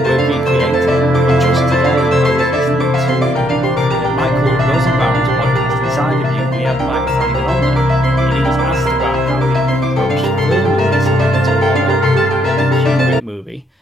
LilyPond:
<<
  \new Staff \with { instrumentName = "Violin" } { \time 3/4 \key f \major \tempo 4 = 109 a''16 f''16 d'''16 e'''16 c'''16 a''16 e''16 r16 d'''16 e''16 c'''16 d'''16 | a''16 f''16 d'''16 e'''16 c'''16 a''16 e''16 r16 d'''16 e''16 c'''16 d'''16 | g''16 f''16 c'''16 d'''16 bes''16 g''16 e''16 r16 c'''16 e''16 bes''16 c'''16 | g''16 f''16 c'''16 d'''16 bes''16 g''16 e''16 r16 c'''16 e''16 bes''16 c'''16 |
bes''16 g''16 d'''16 e'''16 c'''16 bes''16 e''16 c'''16 d'''16 e''16 c'''16 d'''16 | bes''16 g''16 d'''16 e'''16 c'''16 bes''16 e''16 c'''16 d'''16 e''16 c'''16 d'''16 | g''16 f''16 bes''16 c'''16 a''16 g''16 e''16 a''16 bes''16 e''16 a''16 bes''16 | g''16 f''16 bes''16 c'''16 a''16 g''16 e''16 a''16 bes''16 e''16 a''16 bes''16 | }
  \new Staff \with { instrumentName = "Grand piano" } { \time 3/4 \key f \major c''16 r16 d''16 c''16 r16 a'16 d''16 r16 c''16 f''16 r16 d''16 | c''16 r16 d''16 c''16 r16 a'16 d''16 r16 c''16 f''16 r16 d''16 | bes'16 r16 c''16 bes'16 r16 g'16 c''16 r16 bes'16 e''16 r16 c''16 | bes'16 r16 c''16 bes'16 r16 g'16 c''16 r16 bes'16 e''16 r16 c''16 |
bes'16 r16 c''16 bes'16 r16 g'16 c''16 r16 bes'16 e''16 r16 c''16 | bes'16 r16 c''16 bes'16 r16 g'16 c''16 r16 bes'16 e''16 r16 c''16 | a'16 r16 bes'16 a'16 r16 g'16 bes'16 r16 a'16 d''16 r16 bes'16 | a'16 r16 bes'16 a'16 r16 g'16 bes'16 r16 a'16 d''16 r16 bes'16 | }
  \new Staff \with { instrumentName = "Grand piano" } { \time 3/4 \key f \major r16 d'16 a'16 r16 a'16 c''16 r16 d'16 a'16 r16 c'16 e'16 | r16 d'16 a'16 r16 a'16 c''16 r16 d'16 a'16 r16 c'16 e'16 | r16 d'16 g'16 r16 g'16 bes'16 r16 d'16 g'16 r16 c'16 e'16 | r16 d'16 g'16 r16 g'16 bes'16 r16 d'16 g'16 r16 c'16 e'16 |
r16 d'16 bes'16 r16 bes'16 c''16 r16 d'16 bes'16 r16 c'16 e'16 | r16 d'16 bes'16 r16 bes'16 c''16 r16 d'16 bes'16 r16 c'16 e'16 | r16 d'16 g'16 r16 g'16 a'16 r16 d'16 g'16 r16 c'16 e'16 | r16 d'16 g'16 r16 g'16 a'16 r16 d'16 g'16 r16 c'16 e'16 | }
  \new Staff \with { instrumentName = "Oboe" } { \time 3/4 \key f \major e'2.~ | e'2~ e'8. r16 | d'2.~ | d'2~ d'8. r16 |
e'2.~ | e'2~ e'8. r16 | f'2.~ | f'2~ f'8. r16 | }
  \new Staff \with { instrumentName = "Harp" } { \clef bass \time 3/4 \key f \major <f a c'>16 e8 c16 a8 e16 a8 c'16 f8 | a16 e8 c16 a8 e16 a8 c'16 f8 | g16 e8 c16 g8 e16 g8 bes16 f8 | g16 e8 c16 g8 e16 g8 bes16 f8 |
bes16 e8 c16 bes8 e16 bes8 c'16 g8 | bes16 e8 c16 bes8 e16 bes8 c'16 g8 | g16 d8 c16 g8. g8 a16 f8 | g8. c16 g8. g8 a16 f8 | }
  \new Staff \with { instrumentName = "Double bass" } { \clef bass \time 3/4 \key f \major f,2.~ | f,2. | bes,,2.~ | bes,,2. |
c,2.~ | c,2. | g,2.~ | g,2. | }
>>